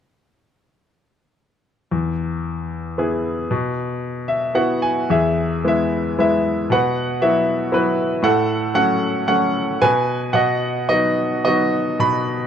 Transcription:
1.91 E2
2.98 B3 E4 G#4
3.51 B2
4.28 E5
4.55 B3 E4 F#4 F#5
4.82 G#5
5.10 E2 G#4 E5
5.64 G#3 B3 E4 E5
6.18 G#3 B3 E4 E5
6.70 B2 B4 F#5
7.21 F#3 B3 E4 E5
7.72 F#3 B3 E4 B4
8.22 A2 A4 F#5
8.74 F#3 A3 C#4 F#5
9.27 F#3 A3 C#4 F#5
9.82 B2 B4 G#5
10.33 B2 D#5 F#5
10.89 F#3 B3 D#4 D#5
11.45 F#3 B3 D#4 F#4 D#5
11.99 B2 B5

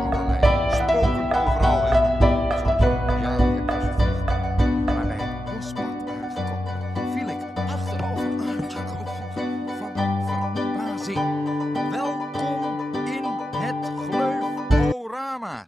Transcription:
Already playing: A#3 C#4 F#4 A#4 C#5 F#5
0.12 A#4 C#5 F#5, bombo rim, bombo low
0.28 C#5 F#5, bombo low
0.43 E2 E4 G4 D5 E5 G5 B5, bombo low
0.73 E4 E5 G5 B5, bombo rim, bombo low
0.80 F#5
0.88 E4 E5 B5
1.02 B3 E4 G4 E5 G5 B5, bombo low
1.31 E4 E5 F#5 G5 B5, bombo rim
1.47 E4 E5 B5, bombo low
1.61 B2 E4 G4 E5 F#5 G5 B5, bombo low
1.92 E4 E5 G5 B5, bombo rim, bombo low
2.04 E4 E5 B5
2.20 B3 E4 G4 D5 E5 G5 B5, bombo low
2.51 E4 E5 G5 B5, bombo rim
2.65 E4 E5 B5, bombo low
2.79 B2 B4 D5 F#5, bombo low
3.09 B4 D5 F#5, bombo rim, bombo low
3.24 D5 F#5
3.38 B3 D4 F#4 B4 D5 F#5, bombo low
3.69 B4 D5 F#5, bombo rim
3.83 D5 F#5, bombo low
3.98 F#2 B4 D5 F#5, bombo low
4.28 B4 D5 F#5, bombo rim, bombo low
4.43 D5 F#5
4.58 B3 D4 F#4 B4 D5 F#5, bombo low
4.87 B4 D5 F#5, bombo rim, bombo low
5.03 D5 F#5, bombo low
5.18 B2 B4 D5 F#5
5.46 B4 D5 F#5
5.63 D5 F#5
5.76 B3 D4 F#4 B4 D5 F#5
6.07 B4 D5 F#5
6.22 D5 F#5
6.36 F#2 B4 D5 F#5
6.66 B4 D5 F#5
6.81 D5 F#5
6.95 B3 D4 F#4 B4 D5 F#5
7.27 B4 D5 F#5
7.42 D5 F#5
7.56 F#2 B4 D5 F#5
7.87 B4 D5 F#5
8.02 D5 F#5
8.15 B3 D4 F#4 B4 D5 F#5
8.46 B4 D5 F#5
8.61 D5 F#5
8.75 F#2 B4 D5 F#5
9.06 B4 D5 F#5
9.21 D5 F#5
9.36 B3 D4 F#4 B4 D5 F#5
9.67 B4 D5 F#5
9.83 D5 F#5
9.95 G2 G4 B4 D5 G5 B5
10.27 B4 D5 G5 B5
10.41 B4 D5 B5
10.55 B3 D4 G4 B4 D5 G5 B5
10.86 B4 D5 G5 B5
11.00 B4 D5 B5
11.15 D3 G4 B4 D5 G5 B5
11.46 B4 D5 G5 B5
11.60 B4 D5 B5
11.75 B3 D4 G4 B4 D5 G5 B5
12.04 B4 D5 G5 B5
12.20 B4 D5 B5
12.34 D3 G4 B4 D5 G5 B5
12.62 B4 D5 G5 B5
12.79 B4 D5 B5
12.93 B3 D4 G4 B4 D5 G5 B5
13.23 B4 D5 G5 B5
13.39 B4 D5 B5
13.53 D3 G4 B4 D5 G5 B5
13.82 B4 D5 G5 B5
13.97 B4 D5 B5
14.12 B3 D4 G4 B4 D5 G5 B5
14.41 B4 D5 G5 B5
14.57 B4 D5 B5
14.70 D3 A4 D5 F#5, bombo low

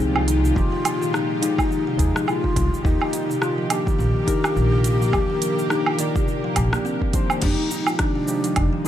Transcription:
Already playing: A#2 F3 G#3 C4 D#4 F4 G4 G#4
0.00 C2 D#4, cabasa
0.16 F4, low woodblock
0.27 D#3 D#4, closed hi-hat, cabasa
0.44 C3, cabasa
0.54 F2 F3 G#3 D#4 F4, kick, cabasa
0.58 G4
0.72 F3
0.85 F3, closed hi-hat, cabasa, low woodblock
1.02 D#3, cabasa
1.13 F3 D#4, cross-stick, cabasa
1.41 F3 G#3 D#4 G4, closed hi-hat, cabasa
1.58 F4, kick, cabasa, low woodblock
1.71 D#3, cabasa
1.87 C3
1.97 D#2 F3 G#3 D#4 G#4, kick, closed hi-hat, cabasa
2.16 F3, cross-stick, cabasa
2.28 F3 F4, cabasa, low woodblock
2.44 D#3, kick
2.56 C2 F3, kick, closed hi-hat, cabasa
2.74 cabasa
2.83 D#2 D#3 A#3 D#4 G4 A#4 D#5, kick, cabasa
3.01 F4, low woodblock
3.13 D#3, closed hi-hat, cabasa
3.30 C3, cabasa
3.42 F4, cross-stick, cabasa
3.58 F3
3.69 D#3 F3 A#3 D4 G4 G#4, closed hi-hat, cabasa, low woodblock
3.73 G4
3.87 D#3, kick, cabasa
3.99 A#1 F3, cabasa
4.26 D#3 A#3 D4 D#4 A#4, kick, closed hi-hat, cabasa
4.44 F4, cross-stick, cabasa, low woodblock
4.56 A#1 D#3, cabasa
4.72 C3
4.84 closed hi-hat, cabasa
5.01 F3, cabasa
5.11 D#2 D#3 F3 A#3 D4, kick, cabasa, low woodblock
5.15 G4
5.30 D#3
5.42 F3, closed hi-hat, cabasa
5.59 cabasa
5.70 D#4, cross-stick, cabasa
5.86 F4, low woodblock
5.98 D#3 A#3 G4 D5, closed hi-hat, cabasa
6.16 C3, kick, cabasa
6.28 cabasa
6.44 F3
6.55 A#1 D#3 F3 A#3 D4 G4, kick, closed hi-hat, cabasa, low woodblock
6.73 A#3, cross-stick, cabasa
6.85 C4, cabasa
7.02 kick
7.13 D#3 F3 A#3 D4 C5, kick, closed hi-hat, cabasa
7.30 cabasa, low woodblock
7.41 F2 F3 G#3 D#4 G4, kick, closed hi-hat, crash, cabasa
7.45 G4
7.71 D#4, cabasa
7.87 F4, cabasa, low woodblock
7.98 D#3 D4, kick, cross-stick, closed hi-hat, cabasa
8.15 C3
8.27 F3 G#3 D#4 G4, cabasa
8.44 F3, closed hi-hat, cabasa
8.56 F1 F3, kick, closed hi-hat, cabasa, low woodblock
8.73 D#3
8.84 F3

